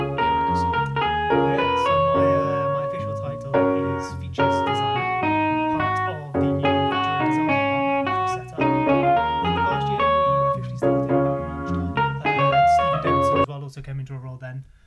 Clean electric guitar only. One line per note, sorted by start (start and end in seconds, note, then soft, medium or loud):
0.18 0.72 A#4 medium
0.74 0.79 A#4 medium
0.96 1.01 A#4 medium
1.02 1.58 G#4 loud
1.58 1.85 B4 medium
1.86 3.78 C#5 loud
4.40 4.67 A#4 loud
4.67 4.96 G#4 medium
4.96 5.21 F#4 medium
5.23 5.75 D#4 medium
5.80 6.05 F#4 medium
6.65 6.90 G#4 loud
6.92 7.20 F#4 loud
7.20 7.48 D#4 medium
7.49 8.00 C#4 medium
8.07 8.31 F#4 medium
8.61 8.86 D#4 medium
8.89 9.02 C#4 medium
9.03 9.15 F4 medium
9.17 9.42 A#4 medium
9.45 9.57 G#4 medium
9.57 9.71 A#4 medium
9.71 9.99 G#4 medium
10.00 10.51 C#5 loud
11.97 12.04 A#4 medium
12.26 12.37 G#4 loud
12.39 12.52 C#5 medium
12.52 12.78 F5 loud
12.79 12.93 C#5 medium
12.93 13.06 D#5 medium
13.07 13.35 C#5 medium
13.36 13.44 C#5 medium